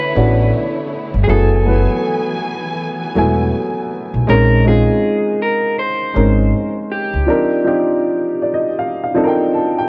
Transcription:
Already playing: string section D3 A3 E4 C#5, upright piano E3 B3 C#4 D4 A4, clean electric guitar B4
0.15 upright bass A1, upright piano E3 B3 C#4 D4 F#4
1.14 upright bass G1
1.24 string section E3 B3 G#5, upright piano F#3 A3, clean electric guitar G#4
1.29 upright bass F#1, upright piano B3 E4 G#4, clean electric guitar A4
1.65 upright piano F#3 A3 B3 E4 B4
3.15 upright bass E1, upright piano F#3 A3 B3 E4 G#5
4.14 upright bass B1
4.27 upright bass A#1, upright piano G#3 C4 C#4 D#4 A#4, clean electric guitar A#4
4.64 upright piano G#3 C4 C#4 D#4 F4, clean electric guitar G#4
5.42 clean electric guitar A#4
5.79 clean electric guitar C5
6.14 upright bass G#1, upright piano G#3 C4 C#4 D#4 A#4
6.92 clean electric guitar G4
7.14 upright bass C#2
7.27 upright piano F3 C4 D4 D#4 A#4
7.64 upright piano F3 C4 D4 D#4 G4
8.42 upright piano D5
8.54 upright piano D#5
8.79 upright piano F5
9.04 upright piano F5
9.14 upright piano F3 C4 D4 D#4 A4
9.24 upright piano A#4 G5
9.54 upright piano A5
9.78 upright piano G5

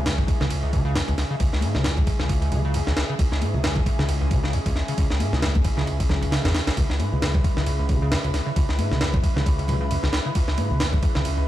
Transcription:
Already playing: picked electric bass C#2, analog synth pad C#3 G#3 E4 G#4
0.05 acid bass C#2, snare, ride
0.18 acid bass C#2, kick, low conga
0.27 acid bass C#2, kick, ride
0.41 picked electric bass C#2, acid bass C#3, snare
0.50 acid bass C#2, ride
0.63 acid bass C#2
0.72 picked electric bass C#2, acid bass C#3, kick, ride
0.85 acid bass C#3
0.95 acid bass C#2, snare, ride
1.08 acid bass C#2, picked electric bass C#2, ride
1.18 acid bass C#2, snare, ride
1.30 acid bass C#3
1.40 acid bass C#2, picked electric bass C#2, kick, ride
1.52 acid bass C#2, snare
1.61 acid bass G#2, ride, high conga
1.75 picked electric bass C#2, acid bass C#3, snare
1.84 acid bass C#2, snare, ride
1.97 acid bass C#2, kick, low conga
2.07 acid bass C#2, kick, ride
2.19 picked electric bass C#2, acid bass C#3, snare
2.29 acid bass C#2, kick, ride
2.41 acid bass C#2, ride
2.51 picked electric bass C#2, acid bass C#3, ride, low conga
2.65 acid bass C#3
2.74 acid bass C#2, ride
2.87 acid bass C#2, picked electric bass C#2, snare
2.97 acid bass C#2, snare, ride
3.09 acid bass C#3
3.19 acid bass C#2, picked electric bass C#2, kick, ride
3.32 acid bass C#2, snare
3.42 acid bass G#2, ride, high conga
3.54 picked electric bass C#2, acid bass C#3
3.64 acid bass C#2, snare, ride
3.76 acid bass C#2, kick, low conga
3.86 acid bass C#2, kick, ride
3.99 picked electric bass C#2, acid bass C#3, snare
4.09 acid bass C#2, ride
4.21 acid bass C#2
4.30 picked electric bass C#2, acid bass C#3, kick, ride
4.43 acid bass C#3, snare
4.53 acid bass C#2, ride
4.66 picked electric bass C#2, acid bass C#2, kick, ride
4.75 acid bass C#2, snare
4.88 acid bass C#3, ride
4.98 acid bass C#2, picked electric bass C#2, kick, ride
5.10 acid bass C#2, snare
5.20 acid bass G#2, ride, high conga
5.33 picked electric bass C#2, acid bass C#3, snare
5.42 acid bass C#2, snare, ride
5.55 acid bass C#2, kick, high conga, low conga
5.64 acid bass C#2, kick, ride
5.77 picked electric bass C#2, acid bass C#3, snare
5.86 acid bass C#2, ride
5.99 acid bass C#2, kick, ride
6.09 acid bass C#2, picked electric bass C#2, snare, low conga
6.21 acid bass B1, ride
6.31 acid bass C#3, snare, ride
6.44 picked electric bass G#1, acid bass E2, snare, ride
6.54 acid bass D#2, snare, ride
6.67 acid bass C#2, snare, ride
6.76 acid bass C#2, picked electric bass C#2, analog synth pad B4, kick, ride
6.90 acid bass C#2, snare
6.99 acid bass G#2, ride, high conga
7.12 picked electric bass C#2, acid bass C#3
7.21 acid bass C#2, snare, ride
7.34 acid bass C#2, kick, low conga
7.44 acid bass C#2, kick, ride
7.57 picked electric bass C#2, acid bass C#3, snare
7.66 acid bass C#2, ride
7.79 acid bass C#2
7.89 picked electric bass C#2, acid bass C#3, kick, ride
8.02 acid bass C#3
8.11 acid bass C#2, snare, ride
8.24 acid bass C#2, picked electric bass C#2, ride
8.34 acid bass C#2, snare, ride
8.46 acid bass C#3
8.56 acid bass C#2, picked electric bass C#2, kick, ride
8.69 acid bass C#2, snare
8.78 acid bass G#2, ride, high conga
8.91 picked electric bass C#2, acid bass C#3, snare
9.01 acid bass C#2, snare, ride
9.14 acid bass C#2, kick, low conga
9.23 acid bass C#2, kick, ride
9.36 picked electric bass C#2, acid bass C#3, snare
9.46 acid bass C#2, kick, ride
9.58 acid bass C#2, ride
9.68 picked electric bass C#2, acid bass C#3, ride, low conga
9.81 acid bass C#3
9.90 acid bass C#2, ride
10.03 acid bass C#2, picked electric bass C#2, snare
10.13 acid bass C#2, snare, ride
10.26 acid bass C#3
10.35 picked electric bass C#2, acid bass C#2, kick, ride
10.48 acid bass C#2, snare
10.57 acid bass G#2, ride, high conga
10.71 picked electric bass C#2, acid bass C#3
10.80 acid bass C#2, snare, ride
10.93 acid bass C#2, kick, low conga
11.03 acid bass C#2, kick, ride
11.15 picked electric bass C#2, acid bass C#3, snare
11.25 acid bass C#2, ride
11.37 acid bass C#2

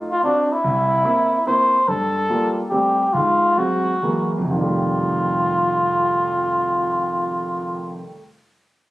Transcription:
Already playing: grand piano A3 D#4 F4
0.12 muted trumpet F4
0.23 grand piano C4 D4 F#4, muted trumpet D4
0.53 muted trumpet E4
0.64 grand piano C2
1.05 grand piano A#3 C4 E4
1.46 grand piano A#3 C4 E4, muted trumpet C5
1.88 grand piano G2, muted trumpet A4
2.29 grand piano G3 A#3 F4
2.70 grand piano G3 A3 C4, muted trumpet G4
3.13 grand piano G#2, muted trumpet F4
3.57 grand piano F#3 G#3 C4, muted trumpet F#4
4.02 grand piano E3 F#3 G#3 A#3
4.38 grand piano F2
4.45 grand piano C3
4.51 grand piano D#3, muted trumpet F4
4.57 grand piano G3
4.63 grand piano A3

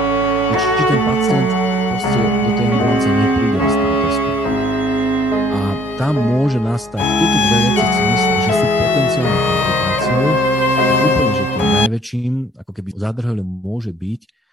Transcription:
Already playing: grand piano A1 A2, cello C#4, viola A4, violin F#5
0.54 grand piano A3 F#4 C#5, cello F#4
0.93 cello A3
1.29 cello F#3, grand piano A3 F#4 C#5
2.03 grand piano C2 C3, cello G#3, viola G#4
2.72 cello C#4
2.79 grand piano G#3 F#4 D#5, cello C4
3.59 grand piano C#2 C#3 G#3 G#4 E5, cello C#4, violin E5
4.45 grand piano G#1 G#2, cello C4
5.31 grand piano G#3 G#4 D#5, violin D#5
6.16 grand piano G#3 G#4 D#5
6.98 grand piano C#2, cello G#3, viola E4, violin G#5
7.38 viola F#4
7.76 cello F#3, grand piano G#3 G#4 E5, viola G#4, violin F#5
8.14 viola A4
8.49 cello E3, grand piano G#3 G#4 E5, viola G#4, violin E5
8.87 viola F#4
9.24 grand piano C2, cello D#3, viola G#4, violin D#5
9.61 viola C5
9.98 cello C3, grand piano G#3 F#4 D#5, violin C5
10.77 grand piano G#3 F#4 D#5
11.59 grand piano C#2, cello G#3, viola G#4, violin G#5

